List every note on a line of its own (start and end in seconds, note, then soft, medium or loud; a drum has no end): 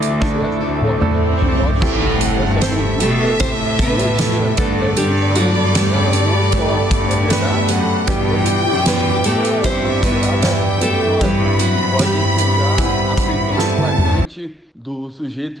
0.00 0.57 D2 medium
0.00 1.82 A2 medium
0.00 0.20 A3 medium
0.00 0.21 A3 soft
0.00 0.20 D4 soft
0.00 0.20 D4 medium
0.00 0.21 E4 medium
0.00 0.21 E4 soft
0.00 1.39 E4 medium
0.00 0.18 F#4 medium
0.00 0.22 A4 medium
0.00 1.79 A4 medium
0.00 1.79 E5 medium
0.00 1.78 D6 medium
0.00 closed hi-hat soft
0.00 swell medium
0.20 0.61 D3 medium
0.20 0.97 A3 medium
0.20 0.61 A3 medium
0.20 0.97 D4 medium
0.20 0.61 D4 medium
0.20 0.97 E4 medium
0.20 0.61 E4 medium
0.20 0.98 A4 medium
0.20 0.59 A4 medium
0.20 kick medium
0.20 high tom soft
0.42 high tom soft
0.60 1.38 D2 medium
0.60 1.82 D4 soft
0.60 1.82 E4 soft
0.60 1.82 A4 medium
0.81 mid tom medium
1.00 1.77 A3 medium
1.00 1.77 D4 medium
1.00 1.78 E4 medium
1.00 1.78 A4 medium
1.00 mid tom medium
1.42 1.79 G2 medium
1.42 floor tom medium
1.62 floor tom medium
1.81 2.97 A2 medium
1.81 2.38 A2 loud
1.81 2.97 E3 medium
1.81 2.57 A3 medium
1.81 3.03 A3 medium
1.81 2.57 C4 medium
1.81 3.01 C4 medium
1.81 2.57 E4 medium
1.81 3.00 E4 medium
1.81 2.58 G4 medium
1.81 3.00 G4 medium
1.81 8.04 A4 medium
1.81 2.58 A4 medium
1.81 2.57 F#5 medium
1.81 8.04 A5 medium
1.81 kick medium
1.81 crash medium
1.81 impact medium
2.21 closed hi-hat medium
2.42 2.97 G2 medium
2.61 3.36 A3 medium
2.61 2.73 C4 medium
2.61 3.36 E4 medium
2.61 3.37 G4 medium
2.61 3.37 A4 medium
2.61 3.36 C5 medium
2.61 2.73 C5 medium
2.61 4.58 E5 loud
2.61 snare medium
2.61 closed hi-hat medium
3.00 3.38 B2 medium
3.00 3.39 A3 medium
3.00 3.40 E4 soft
3.00 3.40 G4 soft
3.00 3.40 A4 medium
3.00 closed hi-hat medium
3.39 4.54 A2 medium
3.39 4.15 C3 medium
3.39 4.14 A3 medium
3.39 4.18 A3 medium
3.39 3.52 C4 medium
3.39 4.15 E4 medium
3.39 4.19 E4 medium
3.39 4.15 G4 medium
3.39 4.20 G4 medium
3.39 4.15 A4 medium
3.39 3.51 C5 loud
3.39 kick medium
3.39 closed hi-hat medium
3.79 4.55 B3 medium
3.79 4.58 B4 loud
3.79 kick medium
3.79 closed hi-hat medium
3.99 closed hi-hat soft
4.18 4.58 C3 medium
4.18 4.55 A3 medium
4.18 4.58 A3 medium
4.18 4.58 E4 medium
4.18 4.58 G4 medium
4.18 4.59 G4 medium
4.18 4.57 A4 medium
4.18 snare loud
4.18 closed hi-hat medium
4.57 5.71 G2 medium
4.57 4.94 G2 medium
4.57 5.71 D3 medium
4.57 8.07 D3 soft
4.57 5.68 A3 medium
4.57 6.51 A3 soft
4.57 4.95 A3 medium
4.57 5.69 B3 medium
4.57 6.52 B3 medium
4.57 5.69 D4 medium
4.57 6.53 D4 medium
4.57 4.94 A4 medium
4.57 5.69 A4 medium
4.57 5.69 B4 medium
4.57 7.30 D5 loud
4.57 8.05 B5 medium
4.57 kick loud
4.57 closed hi-hat medium
4.61 6.54 G2 medium
4.97 5.52 G2 loud
4.97 5.34 G3 medium
4.97 5.35 G4 loud
4.97 closed hi-hat medium
5.35 5.74 F#3 medium
5.35 5.72 F#4 medium
5.35 closed hi-hat medium
5.56 6.88 G2 loud
5.74 7.27 G3 medium
5.74 6.48 A3 medium
5.74 6.49 B3 medium
5.74 6.49 D4 medium
5.74 6.73 G4 medium
5.74 6.49 G4 medium
5.74 6.49 A4 medium
5.74 snare loud
5.74 closed hi-hat loud
6.13 closed hi-hat medium
6.52 7.28 A3 medium
6.52 7.26 A3 medium
6.52 7.26 B3 medium
6.52 7.30 B3 medium
6.52 7.27 D4 medium
6.52 7.31 D4 medium
6.52 7.27 G4 medium
6.52 7.31 G4 medium
6.52 7.27 A4 medium
6.52 kick medium
6.52 closed hi-hat medium
6.73 7.26 F#4 medium
6.91 7.65 G2 loud
6.91 kick medium
6.91 closed hi-hat medium
7.11 closed hi-hat medium
7.29 8.07 A3 medium
7.29 8.04 A3 medium
7.29 8.08 B3 medium
7.29 8.04 B3 medium
7.29 8.09 D4 medium
7.29 8.04 D4 medium
7.29 8.05 G4 medium
7.29 8.09 G4 medium
7.29 8.05 B4 loud
7.29 7.69 E5 loud
7.29 snare loud
7.29 closed hi-hat medium
7.68 8.05 F#2 medium
7.68 8.08 F#5 loud
7.68 closed hi-hat medium
8.07 8.62 G2 loud
8.07 9.21 B2 medium
8.07 9.68 E3 medium
8.07 8.82 G3 medium
8.07 8.82 B3 medium
8.07 10.43 B3 medium
8.07 8.82 D4 medium
8.07 9.64 D4 medium
8.07 8.82 E4 medium
8.07 11.18 G4 medium
8.07 8.82 G4 medium
8.07 9.65 G4 loud
8.07 14.25 E5 medium
8.07 9.60 G5 loud
8.07 11.18 D6 medium
8.07 kick medium
8.07 closed hi-hat medium
8.46 closed hi-hat medium
8.66 9.21 F#2 loud
8.85 9.60 E3 medium
8.85 9.60 B3 medium
8.85 9.23 B3 medium
8.85 9.60 D4 medium
8.85 9.60 E4 medium
8.85 9.61 G4 medium
8.85 9.23 B4 loud
8.85 snare loud
8.85 closed hi-hat loud
9.24 9.61 A2 medium
9.24 9.63 A3 medium
9.24 9.65 A4 loud
9.24 closed hi-hat medium
9.45 closed hi-hat soft
9.63 10.78 G2 loud
9.63 10.38 G3 medium
9.63 12.77 G3 medium
9.63 10.02 C4 medium
9.63 10.39 D4 medium
9.63 10.42 D4 medium
9.63 10.39 E4 medium
9.63 10.39 G4 medium
9.63 10.44 G4 medium
9.63 10.03 C5 loud
9.63 10.43 E5 loud
9.63 kick medium
9.63 closed hi-hat medium
10.03 10.79 B3 medium
10.03 10.85 B4 loud
10.03 kick medium
10.03 closed hi-hat medium
10.23 closed hi-hat soft
10.42 11.17 E3 medium
10.42 11.22 B3 medium
10.42 11.18 B3 medium
10.42 11.22 D4 medium
10.42 11.18 D4 medium
10.42 11.18 E4 medium
10.42 11.23 G4 medium
10.42 11.18 G4 medium
10.42 11.21 G5 loud
10.42 snare loud
10.42 closed hi-hat medium
10.81 11.18 F#2 medium
10.81 11.19 A3 medium
10.81 11.21 A4 medium
10.81 closed hi-hat medium
11.20 12.78 G2 medium
11.20 11.76 G2 loud
11.20 12.35 G2 medium
11.20 14.25 E3 medium
11.20 11.95 E3 medium
11.20 11.59 G3 medium
11.20 11.96 B3 medium
11.20 11.96 C4 medium
11.20 12.78 C4 medium
11.20 11.96 E4 medium
11.20 12.79 E4 medium
11.20 11.60 G4 medium
11.20 11.96 B4 medium
11.20 12.78 B4 medium
11.20 13.58 B5 loud
11.20 kick loud
11.20 closed hi-hat medium
11.59 11.98 F#3 medium
11.59 11.97 F#4 medium
11.59 closed hi-hat medium
11.80 13.14 G2 medium
11.98 12.74 G3 medium
11.98 13.55 G3 medium
11.98 12.74 B3 medium
11.98 12.74 C4 medium
11.98 12.75 E4 medium
11.98 13.54 G4 medium
11.98 12.75 G4 medium
11.98 snare loud
11.98 closed hi-hat medium
12.38 closed hi-hat medium
12.77 13.57 G3 medium
12.77 13.54 G3 medium
12.77 13.54 B3 medium
12.77 13.58 C4 medium
12.77 13.54 C4 medium
12.77 13.59 E4 medium
12.77 13.55 E4 medium
12.77 13.58 B4 medium
12.77 13.55 F#5 medium
12.77 kick medium
12.77 closed hi-hat medium
13.17 13.94 G2 medium
13.17 kick medium
13.17 closed hi-hat medium
13.57 14.25 G3 medium
13.57 14.25 B3 medium
13.57 14.25 C4 medium
13.57 14.25 E4 medium
13.57 14.25 A4 medium
13.57 14.25 B4 medium
13.57 14.25 A5 loud
13.57 snare medium
13.78 high tom medium
13.98 14.25 G2 medium
13.98 mid tom medium
14.18 floor tom medium